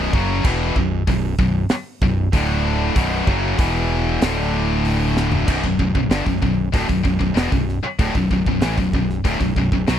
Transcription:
0.00 0.11 B0 medium
0.00 0.12 B1 loud
0.00 0.11 F#2 loud
0.00 0.13 B2 loud
0.12 0.42 F#1 loud
0.12 0.43 F#2 medium
0.12 0.44 C#3 medium
0.12 0.44 F#3 loud
0.12 kick loud
0.44 0.74 E1 medium
0.44 0.75 E2 medium
0.44 0.75 B2 loud
0.44 0.75 E3 loud
0.44 kick loud
0.44 crash loud
0.76 1.05 B0 medium
0.76 1.02 B1 medium
0.76 1.02 F#2 medium
0.76 kick medium
1.07 1.37 B0 medium
1.07 1.33 B1 medium
1.07 1.33 F#2 medium
1.07 kick medium
1.07 open hi-hat medium
1.38 1.68 B0 medium
1.38 1.64 B1 medium
1.38 1.65 F#2 medium
1.38 kick loud
1.69 muted fingered electric bass stroke soft
1.69 muted distorted electric guitar stroke medium
1.69 snare loud
1.69 open hi-hat medium
2.01 2.31 B0 medium
2.01 2.28 B1 medium
2.01 2.28 F#2 medium
2.01 kick loud
2.33 2.92 D1 medium
2.33 2.95 D2 medium
2.33 2.96 A2 loud
2.33 2.96 D3 loud
2.33 kick loud
2.33 open hi-hat medium
2.95 3.25 B0 medium
2.95 3.25 B1 medium
2.95 3.25 F#2 medium
2.95 3.27 B2 loud
2.95 kick loud
2.95 open hi-hat medium
3.26 3.57 F#1 loud
3.26 3.59 F#2 loud
3.26 3.60 C#3 loud
3.26 3.60 F#3 loud
3.26 kick loud
3.58 4.18 E1 loud
3.58 4.21 E2 medium
3.58 4.21 B2 loud
3.58 4.21 E3 loud
3.58 kick loud
3.58 open hi-hat medium
4.21 5.44 D1 loud
4.21 5.46 D2 loud
4.21 5.47 A2 loud
4.21 5.47 D3 loud
4.21 snare loud
4.21 open hi-hat medium
4.85 open hi-hat medium
5.17 snare medium
5.32 floor tom loud
5.47 5.63 B0 medium
5.47 5.62 B1 medium
5.47 5.63 F#2 loud
5.47 kick loud
5.47 crash loud
5.64 5.78 B0 medium
5.64 5.79 B1 medium
5.64 5.79 F#2 medium
5.64 kick medium
5.79 5.94 B0 medium
5.79 5.94 B1 medium
5.79 5.95 F#2 medium
5.79 kick medium
5.95 6.09 B0 medium
5.95 6.10 B1 medium
5.95 6.11 F#2 medium
5.95 kick medium
6.10 6.25 G1 loud
6.10 6.25 G2 medium
6.10 6.25 D3 loud
6.10 snare loud
6.10 open hi-hat medium
6.26 6.41 B0 medium
6.26 6.41 B1 medium
6.26 6.41 F#2 medium
6.26 kick medium
6.42 6.71 B0 medium
6.42 6.67 B1 medium
6.42 6.68 F#2 medium
6.42 kick medium
6.73 6.88 D1 loud
6.73 6.88 D2 loud
6.73 6.88 A2 loud
6.73 kick loud
6.73 open hi-hat medium
6.88 7.04 B0 medium
6.88 7.02 B1 medium
6.88 7.03 F#2 medium
6.88 kick medium
7.03 7.20 B0 medium
7.03 7.18 B1 medium
7.03 7.18 F#2 medium
7.03 kick medium
7.19 7.36 B0 medium
7.19 7.34 B1 medium
7.19 7.35 F#2 medium
7.19 kick medium
7.34 7.51 E1 loud
7.34 7.50 E2 loud
7.34 7.51 B2 loud
7.34 snare loud
7.34 open hi-hat medium
7.51 7.81 B0 medium
7.51 7.77 B1 medium
7.51 7.77 F#2 medium
7.51 kick medium
7.69 snare soft
7.83 muted fingered electric bass stroke soft
7.83 muted distorted electric guitar stroke medium
7.99 8.14 D1 medium
7.99 8.14 D2 medium
7.99 8.15 A2 medium
7.99 kick loud
7.99 open hi-hat medium
8.15 8.30 B0 medium
8.15 8.30 B1 medium
8.15 8.30 F#2 medium
8.15 kick medium
8.31 8.46 B0 medium
8.31 8.46 B1 medium
8.31 8.46 F#2 medium
8.31 kick medium
8.46 8.61 B0 medium
8.46 8.62 B1 medium
8.46 8.63 F#2 medium
8.46 kick medium
8.61 8.77 A1 loud
8.61 8.77 A2 medium
8.61 8.78 E3 loud
8.61 snare loud
8.61 open hi-hat medium
8.78 8.92 B0 medium
8.78 8.93 B1 medium
8.78 8.94 F#2 medium
8.78 kick medium
8.93 9.23 B0 medium
8.93 9.19 B1 medium
8.93 9.20 F#2 medium
8.93 kick medium
9.10 snare soft
9.24 9.39 D1 loud
9.24 9.40 D2 loud
9.24 9.39 A2 loud
9.24 kick loud
9.24 open hi-hat medium
9.40 9.55 B0 medium
9.40 9.56 B1 medium
9.40 9.56 F#2 medium
9.40 kick medium
9.56 9.71 B0 medium
9.56 9.72 B1 medium
9.56 9.72 F#2 medium
9.56 kick medium
9.72 9.87 B0 medium
9.72 9.89 B1 medium
9.72 9.87 F#2 medium
9.72 kick medium
9.87 9.98 B1 medium
9.87 9.98 B2 loud
9.87 9.98 F#3 loud
9.87 snare loud
9.87 open hi-hat medium

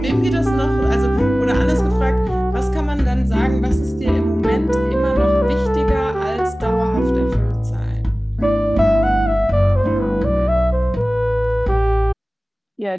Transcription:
0.00 0.10 A4 loud
0.08 0.78 A1 loud
0.08 1.12 B3 medium
0.08 1.13 C4 medium
0.08 1.13 D4 medium
0.08 1.14 G4 medium
0.46 1.20 G4 loud
0.82 1.16 C2 medium
1.16 1.52 G1 medium
1.16 1.72 B3 medium
1.16 1.73 C4 medium
1.16 1.73 D4 medium
1.16 1.80 B4 loud
1.20 1.74 E4 medium
1.54 2.23 B1 loud
1.79 1.93 G4 medium
1.92 2.30 A4 medium
2.27 2.95 B1 medium
2.27 2.51 F#4 medium
2.53 2.85 G4 medium
2.99 3.67 C2 loud
3.32 4.04 A3 medium
3.32 4.05 D4 medium
3.32 4.06 E4 medium
3.32 4.08 G4 medium
3.71 4.05 D2 loud
4.05 4.41 E2 medium
4.05 5.09 A3 medium
4.05 5.10 D4 medium
4.05 5.11 E4 medium
4.05 5.11 G4 medium
4.43 5.12 C2 loud
4.43 4.55 A4 medium
4.69 4.94 B4 loud
4.93 5.19 C5 medium
5.14 5.84 C2 medium
5.14 5.43 A3 medium
5.14 5.44 D4 medium
5.14 5.44 E4 medium
5.14 5.45 G4 medium
5.14 5.44 D5 loud
5.42 5.67 B4 medium
5.66 6.13 A4 loud
5.88 6.56 D2 loud
6.14 6.35 G4 medium
6.39 6.49 F#4 medium
6.60 7.29 B1 medium
6.60 7.00 A4 medium
6.94 7.24 B3 medium
6.94 7.24 C4 medium
6.94 7.25 E4 medium
6.94 7.25 F#4 medium
6.98 7.33 B4 medium
7.32 8.01 A1 loud
8.04 8.73 G#1 medium
8.39 8.73 A3 medium
8.39 8.75 B3 medium
8.39 8.76 D4 medium
8.43 8.77 E4 medium
8.43 8.75 D5 loud
8.75 9.45 G1 loud
8.75 9.31 A3 medium
8.75 9.31 B3 medium
8.75 9.32 D4 medium
8.75 9.33 E4 medium
8.79 9.05 E5 loud
9.03 9.29 F#5 loud
9.27 9.50 E5 loud
9.49 9.83 F#1 medium
9.49 9.77 D5 loud
9.76 10.02 C5 medium
9.83 10.20 G1 medium
9.83 10.39 A3 medium
9.83 10.40 B3 medium
9.83 10.40 D4 medium
9.83 10.41 E4 medium
10.00 10.26 B4 medium
10.21 10.90 B1 loud
10.21 10.50 D5 loud
10.48 10.71 E5 loud
10.72 10.93 C5 medium
10.94 11.62 A1 medium
10.94 11.63 B4 medium
11.66 12.13 A1 medium
11.66 12.13 G4 loud

